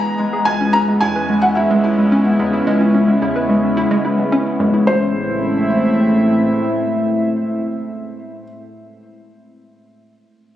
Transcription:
Already playing: E3 G#3 B3 A#5
0.19 G#3
0.33 G#4
0.45 C#2 C#3 G#3 C#4 E4 G#5
0.61 C#4
0.73 C#4 A#5
0.88 G#3
1.01 E2 E4 G#5
1.16 B4
1.30 G#3
1.42 F#5
1.55 E4 E5
1.71 C#2 G#3
1.85 E4
1.98 G#3
2.12 C#4
2.40 E2 G#3
2.53 E4
2.67 C#2 G#3
2.81 C#4
2.94 C#4
3.08 G#3
3.22 E2 E4
3.36 B4
3.50 G#3
3.77 E4
3.91 G#3
4.05 E4
4.19 G#3
4.32 C#4
4.60 F#2 G#3
4.74 E4
4.87 A1 A2 A3 C4 E4 C5 E5

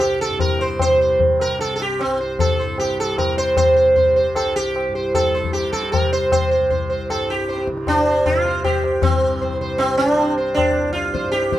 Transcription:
Already playing: C2 G2 C3
0.00 G4, tabla na
0.21 A4
0.30 G2
0.39 A#4, tabla na, tabla ge
0.59 C5, tabla te
0.79 C5, tabla na, tabla ge
0.88 C3
1.01 C5
1.20 tabla tin, tabla ge
1.40 A#4, tabla na
1.46 C3
1.59 A4, tabla te
1.76 A4
1.80 G4, tabla te
2.00 C4, tabla na
2.05 C2
2.21 C5
2.39 A4, tabla na, tabla ge
2.59 G2 C5
2.78 G4, tabla na
3.00 A4
3.18 C3 A#4, tabla na, tabla ge
3.37 C5, tabla te
3.57 C5, tabla na, tabla ge
3.75 C3 C5
3.96 C5, tabla tin, tabla ge
4.16 C5
4.32 C2, tabla na
4.36 A4
4.56 G4
4.76 tabla na
4.89 G2
4.95 C5
5.14 A4, tabla na, tabla ge
5.34 C5, tabla te
5.44 C3, tabla ge
5.53 G4, tabla te
5.63 tabla te
5.73 A4, tabla ke
5.83 tabla te
5.92 A#4, tabla na, tabla ge
6.03 C3
6.12 C5, tabla te
6.32 C5, tabla na, tabla ge
6.51 C5
6.60 C2
6.70 C5, tabla tin, tabla ge
6.90 C5
7.10 A4, tabla na
7.15 G2
7.30 G4
7.49 C5, tabla te
7.58 tabla te
7.67 tabla ke
7.72 C3
7.77 tabla te
7.87 D4 C5, tabla na, tabla ge
8.07 C5
8.26 C3 F4, tabla na, tabla ge
8.46 C5, tabla te
8.64 G4 C5, tabla na, tabla ge
8.83 C2, tabla te
9.02 G2 C4, tabla na, tabla ge
9.41 C5, tabla tin, tabla ge
9.59 C3 C5
9.78 C4, tabla na
9.97 D4
10.14 C3
10.18 C5, tabla na
10.38 C5
10.54 D4, tabla na, tabla ge
10.70 C2
10.93 F4, tabla te
11.05 tabla te
11.14 C5, tabla ke
11.24 G2, tabla te
11.32 G4, tabla te
11.43 tabla te
11.52 C5, tabla ke

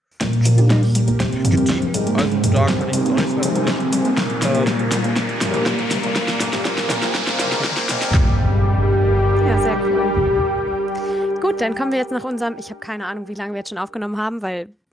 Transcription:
0.21 A#2 G3 A#3 D4 G4 A#4, kick, snare, closed hi-hat, riser
0.27 G4
0.33 closed hi-hat
0.39 A#4
0.45 G1 F3, open hi-hat
0.58 G1 G4, closed hi-hat
0.70 G3, kick, snare, closed hi-hat
0.83 G4, closed hi-hat
0.89 G5
0.95 F1 G3, open hi-hat
1.08 F1 A#3, closed hi-hat
1.20 C3 G3 C4, kick, snare, closed hi-hat
1.33 closed hi-hat
1.45 G1 F3, mid tom, open hi-hat
1.57 G1 G3, closed hi-hat
1.69 D4, kick, snare, closed hi-hat
1.82 F3, closed hi-hat
1.94 G1 G#2 G3 G#3, open hi-hat
2.07 G1 A#3, closed hi-hat
2.19 G3 G#3 D#4 A#4 C5, kick, snare, closed hi-hat
2.32 closed hi-hat
2.43 G1 F3 G#4, mid tom, open hi-hat
2.49 G#5
2.56 G1 G4, closed hi-hat, mid tom
2.68 C3 G3 C4, kick, snare, closed hi-hat
2.73 C5
2.81 G4, closed hi-hat
2.93 G1 G3, open hi-hat
3.06 G1 A#3, closed hi-hat
3.18 G3, kick, snare, closed hi-hat
3.31 closed hi-hat
3.43 F1 F3, open hi-hat
3.55 F1 G3, closed hi-hat
3.68 D#4, kick, snare, closed hi-hat
3.80 F3, closed hi-hat
3.93 G1 G3, open hi-hat
4.05 G1 A#3, closed hi-hat
4.17 A#2 G3 A#3 D4 G4, kick, snare, closed hi-hat
4.30 closed hi-hat
4.42 G1 F3 G4, snare, open hi-hat
4.55 G1 G4, closed hi-hat
4.67 G3, kick, snare, closed hi-hat
4.78 G4 A#4, closed hi-hat
4.92 F1 G3, snare, open hi-hat
5.04 F1 A#3, closed hi-hat
5.16 A#2 G3 A#3, kick, snare, closed hi-hat
5.29 closed hi-hat
5.41 G1 F3, snare, mid tom, open hi-hat
5.54 G1 G4, closed hi-hat
5.66 G3, kick, snare, closed hi-hat
5.79 G4, closed hi-hat
5.91 G1 G3, snare, open hi-hat
6.03 G1 A#3, closed hi-hat
6.16 A#2 G3 A#3 C4 F4 C5 G5 G#5, kick, snare, closed hi-hat
6.24 G#4
6.28 snare, closed hi-hat
6.40 G1 F3, snare, mid tom, open hi-hat
6.53 G1 G4 D#5, snare, closed hi-hat, mid tom
6.65 A#2 G3 A#3, kick, snare, closed hi-hat
6.78 snare, closed hi-hat
6.90 G1 F3, snare, open hi-hat
7.02 G1 G4 F5, snare, closed hi-hat
7.15 A#2 G3 A#3, kick, snare, closed hi-hat
7.27 snare, closed hi-hat
7.40 F1 A#2 G3 A#3, snare, open hi-hat
7.52 G2, snare, closed hi-hat
7.64 A#2 G3 A#3, kick, snare, closed hi-hat
7.77 snare, closed hi-hat
7.89 D2 A#2 G3 A#3, snare, open hi-hat
8.02 snare, open hi-hat
8.14 G1 G3 D4 G4 A#4, kick, snare, clap, impact
8.21 G4
8.29 A#4
8.36 G5

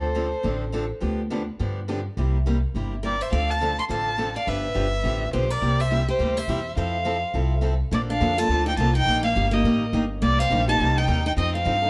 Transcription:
Already playing: D2 A4 C5
0.15 D3 F3 C4 D4 A4
0.43 A1 D3 F3 C4 D4 A4
0.72 D3 F3 C4 D4 A4
1.00 D2 D3 F3 B3 D4 G4
1.30 D3 F3 B3 D4 G4
1.59 G2 D3 F3 B3 D4 G4
1.88 D3 F3 B3 D4 G4
2.17 C2 C3 G3 A#3 E4 G4
2.46 C3 G3 A#3 E4 G4
2.74 G1 C3 G3 A#3 E4 G4
3.03 C3 G3 A#3 E4 G4 A#4 D5
3.21 C5 E5
3.31 D2 D3 F3 C4 D4 A4 D5 F5
3.50 F5 A5
3.61 D3 F3 C4 D4 A4
3.79 A5 C6
3.89 A1 D3 F3 C4 D4 A4 F5 A5
4.18 D3 F3 C4 D4 A4
4.36 D5 F5
4.46 G1 D3 F3 B3 D4 G4 B4 E5
4.74 G1 D3 F3 B3 D4 G4
5.03 A1 D3 F3 B3 D4 G4
5.33 B1 D3 F3 B3 D4 G4 C5
5.50 A#4 D5
5.61 C2 C3 G3 A#3 E4 G4
5.80 C5 E5
5.90 C3 G3 A#3 E4 G4
6.08 G4 C5
6.19 D2 C3 G3 A#3 E4 G4
6.37 C5 E5
6.48 E2 C3 G3 A#3 E4 G4
6.77 F2 F3 C4 E4 A4 C5 F5
7.05 F3 C4 E4 A4
7.34 C2 F3 C4 E4 A4
7.61 F3 C4 E4 A4
7.91 A#1 D3 F3 A#3 D4 A4 D5
8.10 D4 F5
8.20 F2 D3 F3 A#3 D4 A4
8.38 A#3 D4 F4 A4 A5
8.49 D2 D3 F3 A#3 D4 A4
8.66 D#4 G5
8.77 C2 D3 F3 A#3 D4 F4 A4 A5
8.95 D#4 G5
9.06 A#1 D#3 G3 A#3 D#4 G4
9.23 A#3 F5
9.35 G1 D#3 G3 A#3 D#4 G4
9.51 A#3 D#4 G4 D#5
9.64 A1 D#3 G3 A#3 D#4 G4
9.93 G1 D#3 G3 A#3 D#4 G4
10.22 C2 C3 G3 A#3 D#4 G4 D5
10.39 C4 F5
10.50 A#1 C3 G3 A#3 D#4 G4
10.68 A#3 D#4 G4 A5
10.79 C2 C3 G3 A#3 D#4 G4
10.98 D#4 G5
11.07 D#2 C3 G3 A#3 D#4 G4
11.26 D#4 G5
11.36 F2 F3 C4 D#4 A4 D#5
11.55 C4 F5
11.65 G2 F3 C4 D#4 A4
11.82 C4 D#4 A4

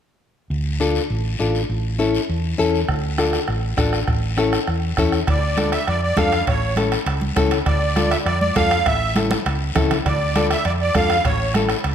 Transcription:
0.50 D2, long guiro
0.80 D4 F4 A4, short guiro
0.95 short guiro
1.10 A1, long guiro
1.39 A1 D4 F4 A4, short guiro
1.55 short guiro
1.69 A1, long guiro
1.99 C#4 E4 A4, short guiro
2.15 short guiro
2.29 E2, long guiro
2.58 E2 C#4 E4 A4, short guiro
2.75 short guiro
2.88 D2, bombo low, bombo rim, long guiro
3.18 D4 F4 A4, bombo rim, short guiro
3.33 bombo rim, short guiro
3.48 A1, bombo rim, long guiro
3.77 A1 D4 F4 A4, bombo low, bombo rim, short guiro
3.93 bombo rim, short guiro
4.08 A1, bombo low, bombo rim, long guiro
4.37 C#4 E4 A4, bombo rim, short guiro
4.53 bombo rim, short guiro
4.67 E2, bombo rim, long guiro
4.97 E2 C#4 E4 A4, bombo low, bombo rim, short guiro
5.12 bombo rim, short guiro
5.27 D2 D5, bombo low, bombo rim, high timbale, long guiro
5.57 D4 F4 A4, bombo rim, high conga, high timbale, short guiro
5.72 E5, bombo rim, high timbale, short guiro
5.87 F2 D5, bombo rim, high timbale, long guiro
6.03 D5
6.17 F2 D4 F4 A4 F5, bombo low, bombo rim, high conga, high timbale, low timbale, short guiro
6.32 bombo rim, high timbale, short guiro
6.47 A1 C#5, bombo low, bombo rim, high timbale, long guiro
6.76 C#4 E4 A4, bombo rim, high conga, high timbale, short guiro
6.92 bombo rim, high timbale, short guiro
7.06 C#2, bombo rim, high timbale, long guiro
7.21 high conga
7.36 C#2 C#4 E4 A4, bombo low, bombo rim, high conga, high timbale, short guiro
7.51 bombo rim, high timbale, short guiro
7.66 D2 D5, bombo low, bombo rim, high timbale, long guiro
7.96 D4 F4 A4, bombo rim, high conga, high timbale, short guiro
8.11 E5, bombo rim, high timbale, short guiro
8.25 F2 D5, bombo rim, high timbale, long guiro
8.41 D5, high conga
8.56 F2 D4 F4 A4 F5, bombo low, bombo rim, high conga, high timbale, low timbale, short guiro
8.71 bombo rim, high timbale, short guiro
8.86 A1 E5, bombo low, bombo rim, high timbale, long guiro
9.16 C#4 E4 A4, bombo rim, high conga, high timbale, short guiro
9.31 bombo rim, high conga, high timbale, short guiro
9.46 C#2, bombo rim, high timbale, long guiro
9.75 C#2 C#4 E4 A4, bombo low, bombo rim, low conga, high timbale, low timbale, short guiro
9.91 bombo rim, low conga, high timbale, short guiro
10.06 D2 D5, bombo low, bombo rim, high timbale, long guiro
10.36 D4 F4 A4, bombo rim, high conga, high timbale, short guiro
10.51 E5, bombo rim, high timbale, short guiro
10.65 F2 D5, bombo rim, high timbale, long guiro
10.81 D5
10.95 F2 D4 F4 A4 F5, bombo low, bombo rim, high conga, high timbale, low timbale, short guiro
11.10 bombo rim, high timbale, short guiro
11.25 A1 C#5, bombo low, bombo rim, high timbale, long guiro
11.54 C#4 E4 A4, bombo rim, high conga, high timbale, short guiro
11.69 bombo rim, high timbale, short guiro
11.84 C#2, bombo rim, high timbale, long guiro

